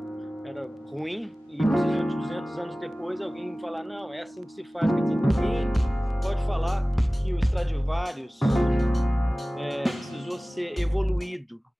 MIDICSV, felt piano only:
0, 0, Header, 1, 2, 480
1, 0, Start_track
1, 0, Key_signature, -5, "major"
1, 0, Tempo, 909091
1, 881, Time_signature, 4, 2, 24, 8
1, 5996, End_track
2, 0, Start_track
2, 0, Title_t, "Felt piano"
2, 0, Program_c, 0, 0
2, 0, Control_c, 0, 64, 127
2, 0, Note_on_c, 0, 44, 65
2, 0, Note_on_c, 0, 51, 64
2, 0, Note_on_c, 0, 54, 62
2, 0, Note_on_c, 0, 58, 59
2, 0, Note_on_c, 0, 60, 60
2, 0, Note_on_c, 0, 65, 70
2, 835, Note_off_c, 0, 51, 0
2, 842, Note_off_c, 0, 44, 0
2, 843, Note_on_c, 0, 51, 68
2, 857, Note_off_c, 0, 54, 0
2, 861, Note_on_c, 0, 56, 59
2, 865, Note_off_c, 0, 58, 0
2, 878, Note_off_c, 0, 65, 0
2, 879, Note_on_c, 0, 58, 61
2, 886, Control_c, 0, 64, 0
2, 889, Note_off_c, 0, 60, 0
2, 898, Note_on_c, 0, 61, 61
2, 916, Note_on_c, 0, 65, 70
2, 986, Control_c, 0, 64, 127
2, 2520, Note_off_c, 0, 51, 0
2, 2530, Note_off_c, 0, 56, 0
2, 2539, Note_off_c, 0, 58, 0
2, 2543, Note_on_c, 0, 51, 50
2, 2548, Note_off_c, 0, 61, 0
2, 2551, Note_on_c, 0, 56, 44
2, 2557, Note_off_c, 0, 65, 0
2, 2560, Note_on_c, 0, 58, 47
2, 2570, Note_on_c, 0, 61, 45
2, 2579, Note_on_c, 0, 65, 55
2, 2763, Note_on_c, 0, 49, 67
2, 2775, Note_off_c, 0, 56, 0
2, 2783, Note_on_c, 0, 56, 59
2, 2792, Note_off_c, 0, 51, 0
2, 2793, Note_off_c, 0, 58, 0
2, 2801, Note_on_c, 0, 58, 62
2, 2805, Note_off_c, 0, 61, 0
2, 2808, Control_c, 0, 64, 0
2, 2810, Note_off_c, 0, 65, 0
2, 2820, Note_on_c, 0, 60, 65
2, 2837, Note_on_c, 0, 65, 71
2, 2914, Control_c, 0, 64, 127
2, 4435, Note_off_c, 0, 49, 0
2, 4442, Note_on_c, 0, 49, 69
2, 4450, Note_off_c, 0, 56, 0
2, 4459, Note_on_c, 0, 56, 66
2, 4460, Note_off_c, 0, 58, 0
2, 4469, Note_off_c, 0, 60, 0
2, 4478, Note_off_c, 0, 65, 0
2, 4480, Note_on_c, 0, 58, 63
2, 4487, Control_c, 0, 64, 0
2, 4496, Note_on_c, 0, 60, 65
2, 4516, Note_on_c, 0, 65, 77
2, 4577, Control_c, 0, 64, 127
2, 5996, Note_off_c, 0, 49, 0
2, 5996, Note_off_c, 0, 56, 0
2, 5996, Note_off_c, 0, 58, 0
2, 5996, Note_off_c, 0, 60, 0
2, 5996, Note_off_c, 0, 65, 0
2, 5996, End_track
0, 0, End_of_file